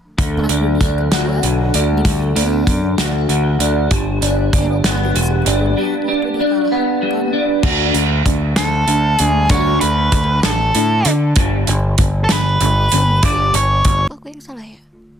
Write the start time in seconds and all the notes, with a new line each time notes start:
0.18 D2 D3, kick, closed hi-hat
0.49 D2 D4, closed hi-hat
0.81 D2 D4, kick, closed hi-hat
1.11 D2 F#4, snare, closed hi-hat
1.43 B1 D3, closed hi-hat
1.74 D2 D4, closed hi-hat
2.05 D2 D3, kick, closed hi-hat
2.35 D2 D4, closed hi-hat
2.67 F#2 D4, kick, closed hi-hat
2.98 D2 F#4, snare, closed hi-hat
3.29 D2 D3, closed hi-hat
3.59 D2 D4, closed hi-hat
3.91 G1 G3, kick, closed hi-hat
4.21 G1 D4, closed hi-hat
4.53 G1 D4, kick, closed hi-hat
4.84 G1 B3, snare, closed hi-hat
5.15 E1 G3, closed hi-hat
5.46 G1 D4, closed hi-hat
5.77 G3
6.08 D4
6.40 D4
6.72 B3
7.02 G3
7.33 D4
7.63 D2 D3 D4 F#4, kick, crash
7.94 D2 D3 D4, closed hi-hat
8.26 D2 D3 D4, kick, closed hi-hat
8.56 D2 D3 D4 A4, snare, closed hi-hat
8.87 D2 D3 D4, closed hi-hat
9.19 D2 D3 D4 G#4, closed hi-hat
9.49 D2 D3 D4 F#4 C#5, kick, closed hi-hat
9.81 D2 D3 D4 B4, closed hi-hat
10.12 D2 D3 D4, kick, closed hi-hat
10.43 A1 D3 D4 A4, snare, closed hi-hat
10.75 A2 D3 D4, closed hi-hat
11.05 D3 D4, closed hi-hat
11.36 G1 G2 D3 G3, kick, closed hi-hat
11.67 G1 G2 D3, closed hi-hat
11.98 G1 G2 D3, kick, closed hi-hat
12.24 A4
12.29 G1 G2 D3 B4, snare, closed hi-hat
12.61 G1 G2 D3, closed hi-hat
12.92 G1 G2 D3, closed hi-hat
13.23 G1 G2 D3 G3 D5, kick, closed hi-hat
13.54 G1 G2 D3 C#5, closed hi-hat
13.85 G1 G2 D3, kick, closed hi-hat